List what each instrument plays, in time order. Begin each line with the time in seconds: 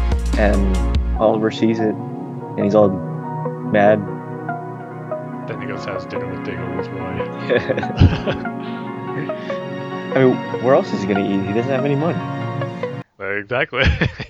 Already playing: ambient pad A#2 C#3 F3 C#4 G#4, harp F3 A#3 C#4 F4
0.11 808-style bass A#1, harp A#3, synth pluck A#4, kick, cross-stick, closed hi-hat
0.19 closed hi-hat
0.26 closed hi-hat
0.33 harp A#3, snare, closed hi-hat
0.53 harp C#4, synth pluck C#5, closed hi-hat
0.73 harp F4, closed hi-hat
0.95 808-style bass A#1, kick
1.16 ambient pad B2 D#3 F#3 B3 F#4, harp B3, synth pluck F#5
1.57 harp A#4
1.78 harp B3, synth pluck F5
1.99 harp B3
2.20 harp D#4
2.41 harp A#4
2.61 synth pluck D#5
2.82 harp B3, synth pluck C#5
3.24 harp A#5
3.45 harp B3, synth pluck B4
3.65 harp B3
3.87 harp D#4, synth pluck A#4
4.07 harp A#4
4.49 ambient pad B2 F3 G#3 C#4 G#4, harp B3, synth pluck F5
4.91 harp F4
5.11 harp B3, synth pluck D#5
5.32 harp B3
5.53 harp C#4
5.75 harp F4
5.95 synth pluck C#5
6.16 harp B3, synth pluck B4
6.57 harp F4
6.78 harp B3, synth pluck A#4
7.00 harp B3
7.19 harp C#4, synth pluck B4
7.41 harp F4
7.82 ambient pad A#2 C#3 F#3 C#4 A#5, harp A#3, synth pluck F#5
8.24 harp F#4
8.45 harp A#3, synth pluck F5
8.66 harp A#3
8.87 harp F4
9.07 harp F#4
9.29 synth pluck D#5
9.49 harp C#4, synth pluck C#5
9.91 harp F#4
10.11 harp F#3, synth pluck B4
10.32 harp A#3
10.53 harp F4, synth pluck A#4
10.74 harp F#4
11.15 ambient pad F3 F4, harp A#3, synth pluck F5
11.58 harp F4
11.78 harp A#3, synth pluck D#5
11.99 harp F3
12.20 harp C#4
12.41 harp F4
12.61 synth pluck C#5
12.83 synth pluck B4